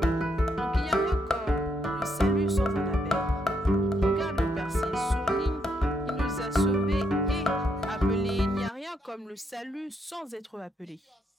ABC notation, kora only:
X:1
M:12/8
L:1/8
Q:3/8=110
K:Glyd
V:1 name="Kora"
[Ag] B A2 B A2 z3 E d- | d z c2 d c2 A3 e d- | d B A2 B A2 E3 B A- | A d c2 d c2 A3 e d |]
V:2 name="Kora" clef=bass
E,2 z B,2 G z2 D,2 D2 | G,,2 z D,2 B,2 z G,,2 G,2 | E,2 z B,2 G z2 D,2 D2 | G,,2 z D,2 B,2 z G,,2 G,2 |]